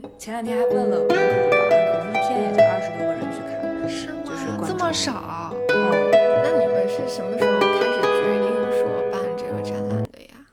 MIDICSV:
0, 0, Header, 1, 3, 480
1, 0, Start_track
1, 0, Key_signature, 4, "major"
1, 0, Tempo, 628272
1, 45, Time_signature, 4, 2, 24, 8
1, 7680, End_track
2, 0, Start_track
2, 0, Title_t, "Resonator guitar played with a steel bar"
2, 0, Program_c, 0, 25
2, 838, Note_on_c, 0, 67, 84
2, 1152, Note_off_c, 0, 67, 0
2, 1160, Note_on_c, 0, 74, 80
2, 1301, Note_off_c, 0, 74, 0
2, 1304, Note_on_c, 0, 76, 72
2, 1624, Note_off_c, 0, 76, 0
2, 1639, Note_on_c, 0, 79, 67
2, 1951, Note_off_c, 0, 79, 0
2, 1973, Note_on_c, 0, 76, 87
2, 3378, Note_off_c, 0, 76, 0
2, 4346, Note_on_c, 0, 71, 88
2, 4510, Note_off_c, 0, 71, 0
2, 4525, Note_on_c, 0, 74, 71
2, 4680, Note_off_c, 0, 74, 0
2, 4680, Note_on_c, 0, 76, 91
2, 5615, Note_off_c, 0, 76, 0
2, 5665, Note_on_c, 0, 71, 80
2, 5811, Note_off_c, 0, 71, 0
2, 5815, Note_on_c, 0, 67, 90
2, 5966, Note_off_c, 0, 67, 0
2, 5967, Note_on_c, 0, 71, 76
2, 6122, Note_off_c, 0, 71, 0
2, 6135, Note_on_c, 0, 68, 83
2, 6597, Note_off_c, 0, 68, 0
2, 7680, End_track
3, 0, Start_track
3, 0, Title_t, "Steel-string acoustic guitar"
3, 0, Program_c, 1, 25
3, 30, Note_on_c, 1, 40, 67
3, 355, Note_on_c, 1, 59, 47
3, 483, Note_off_c, 1, 40, 0
3, 537, Note_on_c, 1, 52, 57
3, 541, Note_on_c, 1, 56, 54
3, 824, Note_off_c, 1, 59, 0
3, 833, Note_on_c, 1, 59, 50
3, 977, Note_off_c, 1, 52, 0
3, 1001, Note_on_c, 1, 47, 66
3, 1449, Note_off_c, 1, 47, 0
3, 1478, Note_on_c, 1, 52, 57
3, 1790, Note_off_c, 1, 56, 0
3, 1800, Note_on_c, 1, 56, 55
3, 1927, Note_off_c, 1, 52, 0
3, 1962, Note_off_c, 1, 59, 0
3, 1966, Note_off_c, 1, 56, 0
3, 1973, Note_on_c, 1, 45, 70
3, 2287, Note_on_c, 1, 64, 52
3, 2415, Note_off_c, 1, 45, 0
3, 2451, Note_on_c, 1, 52, 57
3, 2457, Note_on_c, 1, 61, 55
3, 2771, Note_off_c, 1, 64, 0
3, 2774, Note_on_c, 1, 64, 58
3, 2894, Note_off_c, 1, 52, 0
3, 2930, Note_on_c, 1, 52, 66
3, 3373, Note_off_c, 1, 52, 0
3, 3405, Note_on_c, 1, 44, 54
3, 3716, Note_off_c, 1, 44, 0
3, 3727, Note_on_c, 1, 42, 61
3, 3871, Note_off_c, 1, 61, 0
3, 3890, Note_off_c, 1, 42, 0
3, 3893, Note_on_c, 1, 40, 66
3, 4208, Note_off_c, 1, 64, 0
3, 4211, Note_on_c, 1, 59, 51
3, 4335, Note_off_c, 1, 40, 0
3, 4376, Note_on_c, 1, 52, 58
3, 4380, Note_on_c, 1, 56, 56
3, 4687, Note_off_c, 1, 59, 0
3, 4690, Note_on_c, 1, 59, 57
3, 4817, Note_off_c, 1, 52, 0
3, 4857, Note_on_c, 1, 47, 62
3, 5298, Note_off_c, 1, 47, 0
3, 5337, Note_on_c, 1, 52, 58
3, 5645, Note_off_c, 1, 56, 0
3, 5653, Note_on_c, 1, 56, 60
3, 5778, Note_off_c, 1, 52, 0
3, 5811, Note_on_c, 1, 40, 71
3, 6119, Note_off_c, 1, 59, 0
3, 6122, Note_on_c, 1, 59, 60
3, 6256, Note_off_c, 1, 40, 0
3, 6286, Note_on_c, 1, 52, 52
3, 6288, Note_off_c, 1, 56, 0
3, 6297, Note_on_c, 1, 56, 53
3, 6588, Note_off_c, 1, 59, 0
3, 6591, Note_on_c, 1, 59, 52
3, 6733, Note_off_c, 1, 52, 0
3, 6769, Note_on_c, 1, 47, 57
3, 7215, Note_off_c, 1, 47, 0
3, 7256, Note_on_c, 1, 44, 53
3, 7561, Note_off_c, 1, 44, 0
3, 7564, Note_on_c, 1, 45, 56
3, 7680, Note_off_c, 1, 45, 0
3, 7680, Note_off_c, 1, 56, 0
3, 7680, Note_off_c, 1, 59, 0
3, 7680, End_track
0, 0, End_of_file